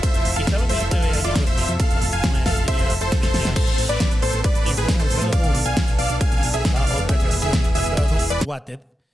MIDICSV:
0, 0, Header, 1, 6, 480
1, 0, Start_track
1, 0, Tempo, 441176
1, 34, Time_signature, 4, 2, 24, 8
1, 9202, End_track
2, 0, Start_track
2, 0, Title_t, "Digital synth lead"
2, 0, Program_c, 0, 84
2, 32, Note_on_c, 0, 76, 107
2, 315, Note_off_c, 0, 76, 0
2, 395, Note_on_c, 0, 77, 95
2, 677, Note_off_c, 0, 77, 0
2, 754, Note_on_c, 0, 76, 95
2, 942, Note_off_c, 0, 76, 0
2, 994, Note_on_c, 0, 77, 93
2, 1276, Note_off_c, 0, 77, 0
2, 1356, Note_on_c, 0, 74, 90
2, 1543, Note_off_c, 0, 74, 0
2, 1596, Note_on_c, 0, 76, 95
2, 1878, Note_off_c, 0, 76, 0
2, 1957, Note_on_c, 0, 77, 102
2, 2238, Note_off_c, 0, 77, 0
2, 2315, Note_on_c, 0, 80, 96
2, 2597, Note_off_c, 0, 80, 0
2, 2675, Note_on_c, 0, 77, 92
2, 2863, Note_off_c, 0, 77, 0
2, 2915, Note_on_c, 0, 76, 100
2, 3197, Note_off_c, 0, 76, 0
2, 3275, Note_on_c, 0, 72, 89
2, 3463, Note_off_c, 0, 72, 0
2, 3514, Note_on_c, 0, 72, 100
2, 3797, Note_off_c, 0, 72, 0
2, 3874, Note_on_c, 0, 72, 104
2, 4156, Note_off_c, 0, 72, 0
2, 4232, Note_on_c, 0, 74, 99
2, 4516, Note_off_c, 0, 74, 0
2, 4592, Note_on_c, 0, 72, 93
2, 4781, Note_off_c, 0, 72, 0
2, 4833, Note_on_c, 0, 74, 97
2, 5116, Note_off_c, 0, 74, 0
2, 5193, Note_on_c, 0, 71, 88
2, 5382, Note_off_c, 0, 71, 0
2, 5433, Note_on_c, 0, 72, 99
2, 5716, Note_off_c, 0, 72, 0
2, 5795, Note_on_c, 0, 77, 107
2, 6077, Note_off_c, 0, 77, 0
2, 6153, Note_on_c, 0, 80, 97
2, 6436, Note_off_c, 0, 80, 0
2, 6513, Note_on_c, 0, 77, 95
2, 6702, Note_off_c, 0, 77, 0
2, 6753, Note_on_c, 0, 80, 93
2, 7036, Note_off_c, 0, 80, 0
2, 7112, Note_on_c, 0, 76, 91
2, 7301, Note_off_c, 0, 76, 0
2, 7353, Note_on_c, 0, 77, 101
2, 7636, Note_off_c, 0, 77, 0
2, 7712, Note_on_c, 0, 76, 103
2, 7995, Note_off_c, 0, 76, 0
2, 8074, Note_on_c, 0, 76, 95
2, 8356, Note_off_c, 0, 76, 0
2, 8432, Note_on_c, 0, 76, 96
2, 8621, Note_off_c, 0, 76, 0
2, 8673, Note_on_c, 0, 76, 97
2, 8956, Note_off_c, 0, 76, 0
2, 9032, Note_on_c, 0, 74, 87
2, 9202, Note_off_c, 0, 74, 0
2, 9202, End_track
3, 0, Start_track
3, 0, Title_t, "Supersaw synth"
3, 0, Program_c, 1, 81
3, 32, Note_on_c, 1, 72, 79
3, 32, Note_on_c, 1, 76, 102
3, 315, Note_off_c, 1, 72, 0
3, 316, Note_off_c, 1, 76, 0
3, 393, Note_on_c, 1, 77, 100
3, 394, Note_on_c, 1, 69, 81
3, 676, Note_off_c, 1, 77, 0
3, 677, Note_off_c, 1, 69, 0
3, 754, Note_on_c, 1, 72, 74
3, 754, Note_on_c, 1, 76, 90
3, 942, Note_off_c, 1, 72, 0
3, 942, Note_off_c, 1, 76, 0
3, 995, Note_on_c, 1, 77, 96
3, 996, Note_on_c, 1, 69, 77
3, 1277, Note_off_c, 1, 69, 0
3, 1277, Note_off_c, 1, 77, 0
3, 1355, Note_on_c, 1, 65, 81
3, 1355, Note_on_c, 1, 74, 92
3, 1543, Note_off_c, 1, 65, 0
3, 1543, Note_off_c, 1, 74, 0
3, 1595, Note_on_c, 1, 72, 78
3, 1596, Note_on_c, 1, 76, 98
3, 1877, Note_off_c, 1, 72, 0
3, 1877, Note_off_c, 1, 76, 0
3, 1954, Note_on_c, 1, 69, 77
3, 1955, Note_on_c, 1, 77, 103
3, 2236, Note_off_c, 1, 69, 0
3, 2237, Note_off_c, 1, 77, 0
3, 2315, Note_on_c, 1, 77, 80
3, 2316, Note_on_c, 1, 80, 98
3, 2597, Note_off_c, 1, 77, 0
3, 2598, Note_off_c, 1, 80, 0
3, 2675, Note_on_c, 1, 69, 77
3, 2676, Note_on_c, 1, 77, 90
3, 2863, Note_off_c, 1, 69, 0
3, 2863, Note_off_c, 1, 77, 0
3, 2917, Note_on_c, 1, 72, 80
3, 2918, Note_on_c, 1, 76, 97
3, 3198, Note_off_c, 1, 72, 0
3, 3198, Note_off_c, 1, 76, 0
3, 3279, Note_on_c, 1, 69, 82
3, 3279, Note_on_c, 1, 72, 93
3, 3465, Note_off_c, 1, 69, 0
3, 3465, Note_off_c, 1, 72, 0
3, 3515, Note_on_c, 1, 72, 95
3, 3516, Note_on_c, 1, 69, 77
3, 3797, Note_off_c, 1, 69, 0
3, 3797, Note_off_c, 1, 72, 0
3, 3875, Note_on_c, 1, 69, 82
3, 3875, Note_on_c, 1, 72, 102
3, 4157, Note_off_c, 1, 69, 0
3, 4157, Note_off_c, 1, 72, 0
3, 4235, Note_on_c, 1, 71, 82
3, 4235, Note_on_c, 1, 74, 101
3, 4517, Note_off_c, 1, 71, 0
3, 4517, Note_off_c, 1, 74, 0
3, 4595, Note_on_c, 1, 69, 76
3, 4595, Note_on_c, 1, 72, 90
3, 4783, Note_off_c, 1, 69, 0
3, 4783, Note_off_c, 1, 72, 0
3, 4835, Note_on_c, 1, 71, 80
3, 4835, Note_on_c, 1, 74, 94
3, 5117, Note_off_c, 1, 71, 0
3, 5117, Note_off_c, 1, 74, 0
3, 5196, Note_on_c, 1, 68, 82
3, 5196, Note_on_c, 1, 71, 95
3, 5383, Note_off_c, 1, 68, 0
3, 5383, Note_off_c, 1, 71, 0
3, 5433, Note_on_c, 1, 69, 78
3, 5434, Note_on_c, 1, 72, 93
3, 5716, Note_off_c, 1, 69, 0
3, 5716, Note_off_c, 1, 72, 0
3, 5793, Note_on_c, 1, 74, 79
3, 5794, Note_on_c, 1, 77, 102
3, 6076, Note_off_c, 1, 74, 0
3, 6077, Note_off_c, 1, 77, 0
3, 6153, Note_on_c, 1, 77, 81
3, 6153, Note_on_c, 1, 80, 100
3, 6436, Note_off_c, 1, 77, 0
3, 6436, Note_off_c, 1, 80, 0
3, 6511, Note_on_c, 1, 74, 79
3, 6511, Note_on_c, 1, 77, 91
3, 6701, Note_off_c, 1, 74, 0
3, 6701, Note_off_c, 1, 77, 0
3, 6753, Note_on_c, 1, 77, 81
3, 6753, Note_on_c, 1, 80, 97
3, 7036, Note_off_c, 1, 77, 0
3, 7036, Note_off_c, 1, 80, 0
3, 7112, Note_on_c, 1, 68, 81
3, 7113, Note_on_c, 1, 76, 93
3, 7301, Note_off_c, 1, 68, 0
3, 7302, Note_off_c, 1, 76, 0
3, 7353, Note_on_c, 1, 74, 79
3, 7353, Note_on_c, 1, 77, 95
3, 7636, Note_off_c, 1, 74, 0
3, 7636, Note_off_c, 1, 77, 0
3, 7712, Note_on_c, 1, 68, 80
3, 7713, Note_on_c, 1, 76, 101
3, 7995, Note_off_c, 1, 68, 0
3, 7996, Note_off_c, 1, 76, 0
3, 8072, Note_on_c, 1, 68, 80
3, 8073, Note_on_c, 1, 76, 100
3, 8355, Note_off_c, 1, 68, 0
3, 8356, Note_off_c, 1, 76, 0
3, 8431, Note_on_c, 1, 76, 87
3, 8432, Note_on_c, 1, 68, 79
3, 8621, Note_off_c, 1, 68, 0
3, 8621, Note_off_c, 1, 76, 0
3, 8673, Note_on_c, 1, 68, 79
3, 8673, Note_on_c, 1, 76, 100
3, 8956, Note_off_c, 1, 68, 0
3, 8956, Note_off_c, 1, 76, 0
3, 9033, Note_on_c, 1, 74, 92
3, 9034, Note_on_c, 1, 71, 82
3, 9202, Note_off_c, 1, 71, 0
3, 9202, Note_off_c, 1, 74, 0
3, 9202, End_track
4, 0, Start_track
4, 0, Title_t, "Analog synth pad"
4, 0, Program_c, 2, 89
4, 0, Note_on_c, 2, 64, 76
4, 0, Note_on_c, 2, 65, 74
4, 0, Note_on_c, 2, 69, 88
4, 3830, Note_off_c, 2, 64, 0
4, 3831, Note_off_c, 2, 65, 0
4, 3872, Note_on_c, 2, 60, 74
4, 3873, Note_on_c, 2, 59, 83
4, 5751, Note_off_c, 2, 69, 0
4, 5774, Note_off_c, 2, 59, 0
4, 5774, Note_off_c, 2, 60, 0
4, 5793, Note_on_c, 2, 59, 82
4, 5793, Note_on_c, 2, 62, 73
4, 5794, Note_on_c, 2, 69, 89
4, 7694, Note_off_c, 2, 62, 0
4, 7695, Note_off_c, 2, 69, 0
4, 7715, Note_on_c, 2, 64, 76
4, 7715, Note_on_c, 2, 68, 92
4, 9202, Note_off_c, 2, 59, 0
4, 9202, Note_off_c, 2, 64, 0
4, 9202, Note_off_c, 2, 68, 0
4, 9202, End_track
5, 0, Start_track
5, 0, Title_t, "FM bass"
5, 0, Program_c, 3, 39
5, 153, Note_on_c, 3, 29, 91
5, 251, Note_off_c, 3, 29, 0
5, 273, Note_on_c, 3, 29, 103
5, 371, Note_off_c, 3, 29, 0
5, 394, Note_on_c, 3, 29, 95
5, 491, Note_off_c, 3, 29, 0
5, 633, Note_on_c, 3, 29, 93
5, 731, Note_off_c, 3, 29, 0
5, 753, Note_on_c, 3, 29, 101
5, 851, Note_off_c, 3, 29, 0
5, 873, Note_on_c, 3, 29, 92
5, 970, Note_off_c, 3, 29, 0
5, 1113, Note_on_c, 3, 29, 90
5, 1211, Note_off_c, 3, 29, 0
5, 1233, Note_on_c, 3, 29, 99
5, 1331, Note_off_c, 3, 29, 0
5, 1353, Note_on_c, 3, 29, 90
5, 1451, Note_off_c, 3, 29, 0
5, 1594, Note_on_c, 3, 29, 89
5, 1691, Note_off_c, 3, 29, 0
5, 1713, Note_on_c, 3, 29, 97
5, 1811, Note_off_c, 3, 29, 0
5, 1832, Note_on_c, 3, 41, 92
5, 1930, Note_off_c, 3, 41, 0
5, 2072, Note_on_c, 3, 29, 89
5, 2170, Note_off_c, 3, 29, 0
5, 2193, Note_on_c, 3, 29, 103
5, 2291, Note_off_c, 3, 29, 0
5, 2311, Note_on_c, 3, 29, 97
5, 2410, Note_off_c, 3, 29, 0
5, 2553, Note_on_c, 3, 29, 89
5, 2651, Note_off_c, 3, 29, 0
5, 2675, Note_on_c, 3, 29, 98
5, 2771, Note_off_c, 3, 29, 0
5, 2794, Note_on_c, 3, 29, 93
5, 2891, Note_off_c, 3, 29, 0
5, 3033, Note_on_c, 3, 29, 87
5, 3131, Note_off_c, 3, 29, 0
5, 3153, Note_on_c, 3, 29, 99
5, 3251, Note_off_c, 3, 29, 0
5, 3274, Note_on_c, 3, 29, 90
5, 3371, Note_off_c, 3, 29, 0
5, 3513, Note_on_c, 3, 29, 88
5, 3611, Note_off_c, 3, 29, 0
5, 3634, Note_on_c, 3, 29, 97
5, 3731, Note_off_c, 3, 29, 0
5, 3753, Note_on_c, 3, 29, 93
5, 3851, Note_off_c, 3, 29, 0
5, 3993, Note_on_c, 3, 33, 88
5, 4091, Note_off_c, 3, 33, 0
5, 4113, Note_on_c, 3, 33, 100
5, 4211, Note_off_c, 3, 33, 0
5, 4235, Note_on_c, 3, 33, 92
5, 4331, Note_off_c, 3, 33, 0
5, 4474, Note_on_c, 3, 33, 90
5, 4571, Note_off_c, 3, 33, 0
5, 4593, Note_on_c, 3, 33, 103
5, 4691, Note_off_c, 3, 33, 0
5, 4713, Note_on_c, 3, 33, 93
5, 4811, Note_off_c, 3, 33, 0
5, 4953, Note_on_c, 3, 33, 89
5, 5051, Note_off_c, 3, 33, 0
5, 5072, Note_on_c, 3, 33, 96
5, 5170, Note_off_c, 3, 33, 0
5, 5193, Note_on_c, 3, 33, 93
5, 5291, Note_off_c, 3, 33, 0
5, 5433, Note_on_c, 3, 33, 88
5, 5530, Note_off_c, 3, 33, 0
5, 5552, Note_on_c, 3, 33, 96
5, 5650, Note_off_c, 3, 33, 0
5, 5672, Note_on_c, 3, 45, 96
5, 5770, Note_off_c, 3, 45, 0
5, 5913, Note_on_c, 3, 35, 88
5, 6010, Note_off_c, 3, 35, 0
5, 6033, Note_on_c, 3, 35, 103
5, 6130, Note_off_c, 3, 35, 0
5, 6152, Note_on_c, 3, 35, 93
5, 6250, Note_off_c, 3, 35, 0
5, 6394, Note_on_c, 3, 35, 87
5, 6491, Note_off_c, 3, 35, 0
5, 6513, Note_on_c, 3, 35, 98
5, 6610, Note_off_c, 3, 35, 0
5, 6633, Note_on_c, 3, 35, 92
5, 6730, Note_off_c, 3, 35, 0
5, 6873, Note_on_c, 3, 35, 88
5, 6970, Note_off_c, 3, 35, 0
5, 6994, Note_on_c, 3, 35, 98
5, 7091, Note_off_c, 3, 35, 0
5, 7114, Note_on_c, 3, 35, 92
5, 7211, Note_off_c, 3, 35, 0
5, 7354, Note_on_c, 3, 35, 90
5, 7451, Note_off_c, 3, 35, 0
5, 7473, Note_on_c, 3, 35, 96
5, 7571, Note_off_c, 3, 35, 0
5, 7595, Note_on_c, 3, 29, 94
5, 7692, Note_off_c, 3, 29, 0
5, 7834, Note_on_c, 3, 28, 89
5, 7931, Note_off_c, 3, 28, 0
5, 7954, Note_on_c, 3, 28, 99
5, 8051, Note_off_c, 3, 28, 0
5, 8075, Note_on_c, 3, 28, 97
5, 8172, Note_off_c, 3, 28, 0
5, 8314, Note_on_c, 3, 28, 90
5, 8411, Note_off_c, 3, 28, 0
5, 8435, Note_on_c, 3, 28, 99
5, 8532, Note_off_c, 3, 28, 0
5, 8554, Note_on_c, 3, 28, 90
5, 8651, Note_off_c, 3, 28, 0
5, 8795, Note_on_c, 3, 28, 88
5, 8891, Note_off_c, 3, 28, 0
5, 8914, Note_on_c, 3, 28, 100
5, 9011, Note_off_c, 3, 28, 0
5, 9034, Note_on_c, 3, 28, 92
5, 9131, Note_off_c, 3, 28, 0
5, 9202, End_track
6, 0, Start_track
6, 0, Title_t, "Drums"
6, 34, Note_on_c, 9, 36, 115
6, 35, Note_on_c, 9, 42, 95
6, 35, Note_on_c, 9, 51, 72
6, 143, Note_off_c, 9, 36, 0
6, 144, Note_off_c, 9, 42, 0
6, 144, Note_off_c, 9, 51, 0
6, 154, Note_on_c, 9, 42, 57
6, 263, Note_off_c, 9, 42, 0
6, 274, Note_on_c, 9, 46, 100
6, 383, Note_off_c, 9, 46, 0
6, 395, Note_on_c, 9, 42, 54
6, 504, Note_off_c, 9, 42, 0
6, 514, Note_on_c, 9, 36, 113
6, 514, Note_on_c, 9, 38, 114
6, 514, Note_on_c, 9, 42, 93
6, 514, Note_on_c, 9, 51, 71
6, 623, Note_off_c, 9, 36, 0
6, 623, Note_off_c, 9, 38, 0
6, 623, Note_off_c, 9, 42, 0
6, 623, Note_off_c, 9, 51, 0
6, 635, Note_on_c, 9, 42, 55
6, 744, Note_off_c, 9, 42, 0
6, 754, Note_on_c, 9, 46, 91
6, 863, Note_off_c, 9, 46, 0
6, 875, Note_on_c, 9, 42, 56
6, 984, Note_off_c, 9, 42, 0
6, 994, Note_on_c, 9, 36, 116
6, 994, Note_on_c, 9, 42, 100
6, 994, Note_on_c, 9, 51, 70
6, 1102, Note_off_c, 9, 42, 0
6, 1102, Note_off_c, 9, 51, 0
6, 1103, Note_off_c, 9, 36, 0
6, 1114, Note_on_c, 9, 42, 56
6, 1223, Note_off_c, 9, 42, 0
6, 1234, Note_on_c, 9, 46, 100
6, 1343, Note_off_c, 9, 46, 0
6, 1354, Note_on_c, 9, 42, 55
6, 1463, Note_off_c, 9, 42, 0
6, 1474, Note_on_c, 9, 36, 116
6, 1474, Note_on_c, 9, 38, 115
6, 1474, Note_on_c, 9, 42, 94
6, 1474, Note_on_c, 9, 51, 72
6, 1583, Note_off_c, 9, 36, 0
6, 1583, Note_off_c, 9, 38, 0
6, 1583, Note_off_c, 9, 42, 0
6, 1583, Note_off_c, 9, 51, 0
6, 1594, Note_on_c, 9, 42, 57
6, 1703, Note_off_c, 9, 42, 0
6, 1714, Note_on_c, 9, 46, 86
6, 1823, Note_off_c, 9, 46, 0
6, 1834, Note_on_c, 9, 42, 54
6, 1943, Note_off_c, 9, 42, 0
6, 1954, Note_on_c, 9, 36, 112
6, 1954, Note_on_c, 9, 42, 97
6, 1954, Note_on_c, 9, 51, 71
6, 2063, Note_off_c, 9, 36, 0
6, 2063, Note_off_c, 9, 42, 0
6, 2063, Note_off_c, 9, 51, 0
6, 2074, Note_on_c, 9, 42, 57
6, 2183, Note_off_c, 9, 42, 0
6, 2194, Note_on_c, 9, 46, 104
6, 2302, Note_off_c, 9, 46, 0
6, 2314, Note_on_c, 9, 42, 53
6, 2423, Note_off_c, 9, 42, 0
6, 2434, Note_on_c, 9, 36, 116
6, 2434, Note_on_c, 9, 38, 123
6, 2434, Note_on_c, 9, 42, 100
6, 2434, Note_on_c, 9, 51, 67
6, 2542, Note_off_c, 9, 38, 0
6, 2542, Note_off_c, 9, 42, 0
6, 2542, Note_off_c, 9, 51, 0
6, 2543, Note_off_c, 9, 36, 0
6, 2554, Note_on_c, 9, 42, 55
6, 2663, Note_off_c, 9, 42, 0
6, 2674, Note_on_c, 9, 36, 61
6, 2674, Note_on_c, 9, 38, 63
6, 2674, Note_on_c, 9, 46, 92
6, 2783, Note_off_c, 9, 36, 0
6, 2783, Note_off_c, 9, 38, 0
6, 2783, Note_off_c, 9, 46, 0
6, 2794, Note_on_c, 9, 42, 54
6, 2903, Note_off_c, 9, 42, 0
6, 2914, Note_on_c, 9, 36, 120
6, 2914, Note_on_c, 9, 42, 100
6, 2914, Note_on_c, 9, 51, 70
6, 3023, Note_off_c, 9, 36, 0
6, 3023, Note_off_c, 9, 42, 0
6, 3023, Note_off_c, 9, 51, 0
6, 3034, Note_on_c, 9, 42, 57
6, 3142, Note_off_c, 9, 42, 0
6, 3154, Note_on_c, 9, 46, 106
6, 3263, Note_off_c, 9, 46, 0
6, 3275, Note_on_c, 9, 42, 55
6, 3384, Note_off_c, 9, 42, 0
6, 3394, Note_on_c, 9, 36, 116
6, 3395, Note_on_c, 9, 38, 60
6, 3395, Note_on_c, 9, 42, 93
6, 3395, Note_on_c, 9, 51, 69
6, 3503, Note_off_c, 9, 36, 0
6, 3503, Note_off_c, 9, 38, 0
6, 3503, Note_off_c, 9, 42, 0
6, 3503, Note_off_c, 9, 51, 0
6, 3515, Note_on_c, 9, 38, 64
6, 3515, Note_on_c, 9, 42, 58
6, 3623, Note_off_c, 9, 38, 0
6, 3623, Note_off_c, 9, 42, 0
6, 3635, Note_on_c, 9, 38, 85
6, 3635, Note_on_c, 9, 46, 89
6, 3744, Note_off_c, 9, 38, 0
6, 3744, Note_off_c, 9, 46, 0
6, 3754, Note_on_c, 9, 38, 82
6, 3754, Note_on_c, 9, 42, 54
6, 3863, Note_off_c, 9, 38, 0
6, 3863, Note_off_c, 9, 42, 0
6, 3874, Note_on_c, 9, 36, 121
6, 3874, Note_on_c, 9, 42, 100
6, 3874, Note_on_c, 9, 49, 77
6, 3874, Note_on_c, 9, 51, 67
6, 3983, Note_off_c, 9, 36, 0
6, 3983, Note_off_c, 9, 42, 0
6, 3983, Note_off_c, 9, 49, 0
6, 3983, Note_off_c, 9, 51, 0
6, 3994, Note_on_c, 9, 42, 56
6, 4103, Note_off_c, 9, 42, 0
6, 4114, Note_on_c, 9, 46, 108
6, 4223, Note_off_c, 9, 46, 0
6, 4234, Note_on_c, 9, 42, 52
6, 4343, Note_off_c, 9, 42, 0
6, 4354, Note_on_c, 9, 38, 125
6, 4354, Note_on_c, 9, 42, 96
6, 4354, Note_on_c, 9, 51, 67
6, 4355, Note_on_c, 9, 36, 124
6, 4463, Note_off_c, 9, 36, 0
6, 4463, Note_off_c, 9, 38, 0
6, 4463, Note_off_c, 9, 42, 0
6, 4463, Note_off_c, 9, 51, 0
6, 4475, Note_on_c, 9, 42, 56
6, 4584, Note_off_c, 9, 42, 0
6, 4594, Note_on_c, 9, 46, 90
6, 4703, Note_off_c, 9, 46, 0
6, 4714, Note_on_c, 9, 42, 55
6, 4823, Note_off_c, 9, 42, 0
6, 4833, Note_on_c, 9, 42, 96
6, 4833, Note_on_c, 9, 51, 67
6, 4835, Note_on_c, 9, 36, 127
6, 4942, Note_off_c, 9, 42, 0
6, 4942, Note_off_c, 9, 51, 0
6, 4943, Note_off_c, 9, 36, 0
6, 4953, Note_on_c, 9, 42, 56
6, 5062, Note_off_c, 9, 42, 0
6, 5073, Note_on_c, 9, 46, 104
6, 5182, Note_off_c, 9, 46, 0
6, 5194, Note_on_c, 9, 42, 56
6, 5302, Note_off_c, 9, 42, 0
6, 5315, Note_on_c, 9, 36, 123
6, 5315, Note_on_c, 9, 38, 121
6, 5315, Note_on_c, 9, 42, 95
6, 5315, Note_on_c, 9, 51, 66
6, 5423, Note_off_c, 9, 36, 0
6, 5423, Note_off_c, 9, 38, 0
6, 5423, Note_off_c, 9, 42, 0
6, 5423, Note_off_c, 9, 51, 0
6, 5435, Note_on_c, 9, 42, 57
6, 5544, Note_off_c, 9, 42, 0
6, 5555, Note_on_c, 9, 46, 93
6, 5664, Note_off_c, 9, 46, 0
6, 5675, Note_on_c, 9, 42, 54
6, 5784, Note_off_c, 9, 42, 0
6, 5794, Note_on_c, 9, 36, 121
6, 5795, Note_on_c, 9, 42, 96
6, 5795, Note_on_c, 9, 51, 67
6, 5903, Note_off_c, 9, 36, 0
6, 5904, Note_off_c, 9, 42, 0
6, 5904, Note_off_c, 9, 51, 0
6, 5915, Note_on_c, 9, 42, 54
6, 6024, Note_off_c, 9, 42, 0
6, 6034, Note_on_c, 9, 46, 107
6, 6143, Note_off_c, 9, 46, 0
6, 6155, Note_on_c, 9, 42, 55
6, 6264, Note_off_c, 9, 42, 0
6, 6274, Note_on_c, 9, 36, 123
6, 6275, Note_on_c, 9, 38, 127
6, 6275, Note_on_c, 9, 42, 93
6, 6275, Note_on_c, 9, 51, 66
6, 6383, Note_off_c, 9, 36, 0
6, 6384, Note_off_c, 9, 38, 0
6, 6384, Note_off_c, 9, 42, 0
6, 6384, Note_off_c, 9, 51, 0
6, 6395, Note_on_c, 9, 42, 56
6, 6504, Note_off_c, 9, 42, 0
6, 6514, Note_on_c, 9, 46, 96
6, 6623, Note_off_c, 9, 46, 0
6, 6635, Note_on_c, 9, 42, 54
6, 6744, Note_off_c, 9, 42, 0
6, 6754, Note_on_c, 9, 36, 127
6, 6755, Note_on_c, 9, 42, 97
6, 6755, Note_on_c, 9, 51, 65
6, 6863, Note_off_c, 9, 36, 0
6, 6864, Note_off_c, 9, 42, 0
6, 6864, Note_off_c, 9, 51, 0
6, 6875, Note_on_c, 9, 42, 55
6, 6983, Note_off_c, 9, 42, 0
6, 6995, Note_on_c, 9, 46, 109
6, 7103, Note_off_c, 9, 46, 0
6, 7114, Note_on_c, 9, 42, 55
6, 7223, Note_off_c, 9, 42, 0
6, 7234, Note_on_c, 9, 36, 127
6, 7235, Note_on_c, 9, 38, 124
6, 7235, Note_on_c, 9, 42, 93
6, 7235, Note_on_c, 9, 51, 64
6, 7343, Note_off_c, 9, 36, 0
6, 7343, Note_off_c, 9, 38, 0
6, 7343, Note_off_c, 9, 42, 0
6, 7343, Note_off_c, 9, 51, 0
6, 7354, Note_on_c, 9, 42, 54
6, 7462, Note_off_c, 9, 42, 0
6, 7474, Note_on_c, 9, 46, 94
6, 7583, Note_off_c, 9, 46, 0
6, 7594, Note_on_c, 9, 42, 53
6, 7703, Note_off_c, 9, 42, 0
6, 7714, Note_on_c, 9, 36, 123
6, 7714, Note_on_c, 9, 42, 94
6, 7714, Note_on_c, 9, 51, 64
6, 7822, Note_off_c, 9, 42, 0
6, 7822, Note_off_c, 9, 51, 0
6, 7823, Note_off_c, 9, 36, 0
6, 7834, Note_on_c, 9, 42, 53
6, 7943, Note_off_c, 9, 42, 0
6, 7953, Note_on_c, 9, 46, 111
6, 8062, Note_off_c, 9, 46, 0
6, 8074, Note_on_c, 9, 42, 51
6, 8183, Note_off_c, 9, 42, 0
6, 8194, Note_on_c, 9, 36, 127
6, 8194, Note_on_c, 9, 38, 123
6, 8194, Note_on_c, 9, 42, 89
6, 8194, Note_on_c, 9, 51, 62
6, 8303, Note_off_c, 9, 36, 0
6, 8303, Note_off_c, 9, 38, 0
6, 8303, Note_off_c, 9, 42, 0
6, 8303, Note_off_c, 9, 51, 0
6, 8314, Note_on_c, 9, 42, 53
6, 8423, Note_off_c, 9, 42, 0
6, 8434, Note_on_c, 9, 46, 98
6, 8542, Note_off_c, 9, 46, 0
6, 8554, Note_on_c, 9, 42, 52
6, 8663, Note_off_c, 9, 42, 0
6, 8673, Note_on_c, 9, 42, 91
6, 8673, Note_on_c, 9, 51, 66
6, 8674, Note_on_c, 9, 36, 127
6, 8782, Note_off_c, 9, 42, 0
6, 8782, Note_off_c, 9, 51, 0
6, 8783, Note_off_c, 9, 36, 0
6, 8793, Note_on_c, 9, 42, 55
6, 8902, Note_off_c, 9, 42, 0
6, 8913, Note_on_c, 9, 46, 112
6, 9022, Note_off_c, 9, 46, 0
6, 9034, Note_on_c, 9, 42, 53
6, 9142, Note_off_c, 9, 42, 0
6, 9153, Note_on_c, 9, 38, 125
6, 9153, Note_on_c, 9, 42, 88
6, 9153, Note_on_c, 9, 51, 66
6, 9154, Note_on_c, 9, 36, 126
6, 9202, Note_off_c, 9, 36, 0
6, 9202, Note_off_c, 9, 38, 0
6, 9202, Note_off_c, 9, 42, 0
6, 9202, Note_off_c, 9, 51, 0
6, 9202, End_track
0, 0, End_of_file